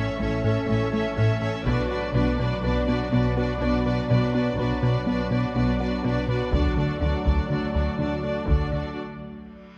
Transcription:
Already playing: A1 A2 E3 A3 C#4 A4 C#5 E5
0.19 A1 A2 A3 C#4 A4 C#5 E5
0.43 A2 A3 C#4 A4 C#5 E5
0.68 A1 A2 A3 C#4 A4 C#5 E5
0.93 A3 C#4 E4 A4 C#5 E5
1.17 A1 A2 A3 C#4 A4 C#5 E5
1.42 A2 C#4 A4 C#5 E5
1.65 B1 B2 F#3 B3 D4 F#4 B4 D5, taiko
1.90 B3 D4 F#4 B4 D5
2.14 B1 B2 D4 F#4 B4 D5
2.39 B2 B3 D4 F#4 B4 D5, taiko
2.63 B1 B2 B3 D4 F#4 B4 D5
2.87 B2 B3 D4 F#4 B4 D5
3.12 B1 B2 B3 D4 F#4 B4 D5
3.37 B3 D4 F#4 B4 D5
3.60 B1 B2 B3 D4 F#4 B4 D5
3.85 B2 D4 F#4 B4 D5
4.09 B1 B2 B3 D4 F#4 B4 D5
4.35 B3 D4 F#4 B4 D5
4.58 B1 B2 D4 F#4 B4 D5
4.83 B2 B3 D4 F#4 B4 D5
5.07 B1 B2 B3 D4 F#4 B4 D5
5.31 B2 B3 D4 F#4 B4 D5
5.55 B1 B2 B3 D4 F#4 B4 D5
5.80 B3 D4 F#4 B4 D5
6.04 B1 B2 B3 D4 F#4 B4 D5
6.28 B2 D4 F#4 B4 D5
6.52 D2 D3 F#3 A3 D4 F#4 A4 D5, taiko
6.77 D3 A3 D4 F#4 A4 D5
7.01 D2 D3 D4 F#4 A4 D5
7.26 D2 D3 D4 F#4 A4 D5, taiko
7.50 D2 D3 D4 F#4 A4 D5
7.74 D2 D3 D4 F#4 A4 D5
7.99 D2 D3 D4 F#4 A4 D5
8.23 D3 A3 D4 F#4 A4 D5
8.47 D2 D3 D4 F#4 A4 D5, taiko
8.72 D2 D4 F#4 A4
8.76 D5
8.98 reverse cymbal

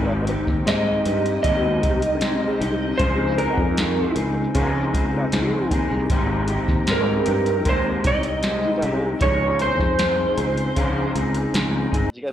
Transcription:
Already playing: G#1 G#3 C4 D#4 G4
0.27 C4 D#4 G4, closed hi-hat
0.47 D#2, kick, snare
0.66 G#2 G#3 C4 D#4 G4 D#5, snare, closed hi-hat
1.05 G2 C4 D#4 G4, closed hi-hat
1.26 closed hi-hat
1.43 D#2 G#3 C4 D#4 G4 D#5, kick, closed hi-hat
1.82 C2 C4 D#4 G4, kick, closed hi-hat
2.02 closed hi-hat
2.21 G#3 C4 D#4 G4, snare, closed hi-hat
2.60 C2 C4 D#4 G4, closed hi-hat
2.98 C#2 C#3 F3 C4 D#4 G#4 C5, kick, closed hi-hat
3.38 C4 D#4 G#4 A#4, closed hi-hat
3.57 F2, kick
3.77 F3 C4 D#4 G#4, snare, closed hi-hat
4.16 C#2 C4 D#4 G#4, closed hi-hat
4.54 C#3 F3 C4 D#4 G#4, kick, closed hi-hat
4.94 C#2 C4 D#4 G#4, kick, closed hi-hat
5.32 C#2 F3 C4 D#4 G#4, snare, closed hi-hat
5.71 D#2 C4 D#4 G#4, kick, closed hi-hat
5.91 C2
6.10 G#1 G#3 C4 D#4 G4, kick, closed hi-hat
6.48 C4 D#4 G4, closed hi-hat
6.68 D#2, kick, snare
6.87 G#2 G#3 C4 D#4 G4, snare, closed hi-hat
6.91 A#4
7.26 G2 C4 D#4 G4, closed hi-hat
7.46 closed hi-hat
7.65 D#2 G#3 C4 D#4 G4 C5, kick, closed hi-hat
8.03 C2 C4 D#4 G4, kick, closed hi-hat
8.07 D#5
8.23 closed hi-hat
8.43 G#3 C4 D#4 G4, snare, closed hi-hat
8.82 C2 C4 D#4 G4, closed hi-hat
9.21 C#2 C#3 F3 D#4 G#4 C#5, kick, closed hi-hat
9.59 C4 D#4 G#4 C5, closed hi-hat
9.79 F2, kick, snare
9.98 F3 C4 D#4 G#4, snare, closed hi-hat
10.38 C#2 C4 D#4 G#4, closed hi-hat
10.57 closed hi-hat
10.76 C#3 F3 C4 D#4 G#4, kick, closed hi-hat
11.15 C#2 C4 D#4 G#4, closed hi-hat
11.34 closed hi-hat
11.54 C#2 F3 C4 D#4 G#4, snare, closed hi-hat
11.92 G1 C4 D#4 G#4, kick, closed hi-hat

